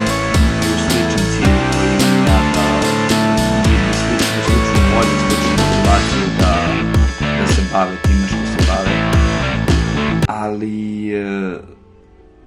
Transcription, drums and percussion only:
0.07 ride, tambourine
0.34 kick, ride, tambourine
0.62 ride, tambourine
0.90 snare, ride, tambourine
1.18 ride, tambourine
1.45 kick, ride, tambourine
1.72 ride
1.99 snare, ride, tambourine
2.27 kick, ride, tambourine
2.54 ride, tambourine
2.82 ride, tambourine
3.09 snare, ride, tambourine
3.37 ride, tambourine
3.64 kick, ride, tambourine
3.93 ride, tambourine
4.19 snare, ride, tambourine
4.48 kick, ride, tambourine
4.75 kick, ride, tambourine
5.02 ride, tambourine
5.30 snare, ride, tambourine
5.45 snare
5.58 snare, ride, tambourine
5.72 snare
5.85 kick, crash
6.39 kick, snare, crash
6.94 kick, crash
7.49 kick, snare, crash
8.04 kick, crash
8.59 kick, snare, crash
9.13 kick, crash
9.68 kick, snare, crash

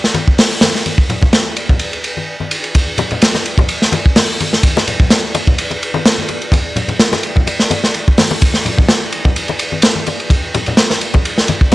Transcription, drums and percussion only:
0.04 snare
0.14 ride, high conga
0.28 kick
0.38 snare, open hi-hat
0.52 ride
0.61 snare, ride, high conga
0.75 snare
0.86 ride, high conga
0.98 kick
1.10 ride, low conga
1.21 kick, low conga
1.33 snare, ride
1.56 ride
1.69 kick, low conga
1.79 ride
1.93 ride
2.04 ride
2.17 high conga
2.40 high conga
2.51 ride
2.64 ride
2.75 kick, ride, muted conga, high conga
2.98 ride, muted conga, low conga
3.11 ride, low conga
3.22 snare, ride
3.34 snare, muted conga
3.46 ride
3.58 kick, muted conga, low conga
3.69 ride
3.82 snare
3.92 ride, muted conga, high conga
4.06 kick
4.16 snare, open hi-hat, muted conga
4.30 ride
4.40 ride, high conga
4.53 snare, muted conga
4.63 kick, ride, high conga
4.77 snare, muted conga
4.87 ride, low conga
5.00 kick, low conga
5.10 snare, ride, muted conga
5.35 ride, muted conga
5.47 kick, low conga
5.58 ride
5.71 ride, muted conga
5.83 ride
5.94 muted conga, high conga
6.06 snare, ride
6.18 high conga
6.28 ride, muted conga
6.42 ride
6.52 kick, ride, muted conga, high conga
6.76 ride, low conga
6.88 ride, muted conga, low conga
7.00 snare, ride
7.12 snare, muted conga
7.23 ride
7.36 kick, low conga
7.47 ride, muted conga
7.60 snare
7.70 ride, muted conga, high conga
7.84 snare
7.94 ride
8.08 kick, muted conga
8.18 snare, open hi-hat, high conga
8.31 ride, muted conga
8.41 kick, ride, high conga
8.54 snare
8.65 ride, muted conga, low conga
8.78 kick, low conga
8.89 snare, ride, muted conga
9.12 ride
9.25 kick, muted conga, low conga
9.36 ride
9.48 ride, muted conga
9.59 ride
9.72 high conga
9.82 snare, ride, muted conga
9.95 high conga
10.06 ride, muted conga
10.20 ride
10.30 kick, ride, muted conga, high conga
10.54 ride, muted conga, low conga
10.66 ride, low conga
10.77 snare, ride
10.90 snare, muted conga
11.01 ride
11.14 kick, muted conga, low conga
11.25 ride
11.38 snare
11.48 ride, muted conga, high conga
11.61 kick
11.72 open hi-hat

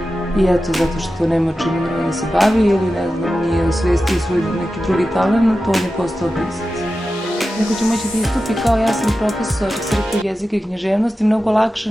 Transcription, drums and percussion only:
0.75 snare, clap
2.42 snare, clap
4.08 snare, clap
5.75 snare, clap
7.42 snare, clap
8.25 kick, snare, closed hi-hat
8.46 closed hi-hat
8.57 snare
8.67 kick, closed hi-hat
8.87 snare, closed hi-hat
8.93 closed hi-hat
8.99 closed hi-hat
9.04 closed hi-hat
9.08 kick, snare, closed hi-hat
9.29 closed hi-hat
9.50 kick, closed hi-hat
9.71 snare, closed hi-hat
9.77 closed hi-hat
9.82 closed hi-hat
9.87 closed hi-hat
9.92 kick, snare, closed hi-hat
10.12 closed hi-hat

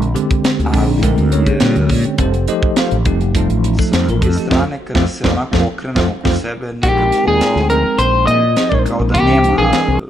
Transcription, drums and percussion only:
0.02 closed hi-hat
0.16 closed hi-hat
0.30 kick, closed hi-hat
0.44 snare, closed hi-hat
0.60 closed hi-hat
0.73 kick, open hi-hat
1.03 kick, closed hi-hat
1.18 closed hi-hat
1.32 closed hi-hat
1.46 kick, closed hi-hat
1.60 snare, closed hi-hat
1.75 closed hi-hat
1.89 kick, open hi-hat
2.04 closed hi-hat
2.18 kick, closed hi-hat
2.34 closed hi-hat
2.48 closed hi-hat
2.63 kick
2.76 snare, closed hi-hat
2.91 closed hi-hat
3.05 kick, closed hi-hat
3.21 closed hi-hat
3.35 kick, closed hi-hat
3.50 closed hi-hat
3.64 closed hi-hat
3.79 kick
3.93 snare, closed hi-hat
4.09 closed hi-hat
4.22 kick, closed hi-hat
4.38 closed hi-hat
4.51 kick, snare
4.95 kick, snare
5.24 kick, snare
5.53 kick, snare
5.96 kick, snare
6.25 kick, snare
6.83 kick, closed hi-hat
7.12 snare, closed hi-hat
7.41 snare, closed hi-hat
7.56 snare
7.70 closed hi-hat
7.99 closed hi-hat
8.28 closed hi-hat
8.56 snare, closed hi-hat
8.72 kick
8.86 closed hi-hat
9.15 kick, closed hi-hat
9.44 closed hi-hat
9.73 snare, closed hi-hat

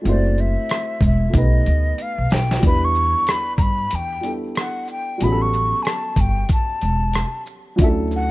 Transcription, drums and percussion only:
0.05 closed hi-hat
0.38 shaker
0.69 cross-stick, closed hi-hat
1.01 kick, closed hi-hat, shaker
1.34 kick, closed hi-hat
1.66 closed hi-hat, shaker
1.98 closed hi-hat
2.30 snare, shaker
2.51 snare
2.63 kick, closed hi-hat
2.95 shaker
3.27 cross-stick, closed hi-hat
3.58 kick, closed hi-hat, shaker
3.91 closed hi-hat
4.23 closed hi-hat, shaker
4.55 cross-stick, closed hi-hat
4.88 shaker
5.21 closed hi-hat
5.53 shaker
5.85 cross-stick, closed hi-hat
6.16 kick, closed hi-hat, shaker
6.49 kick, closed hi-hat
6.81 closed hi-hat, shaker
7.13 cross-stick, closed hi-hat
7.46 shaker
7.78 kick, closed hi-hat
8.11 shaker

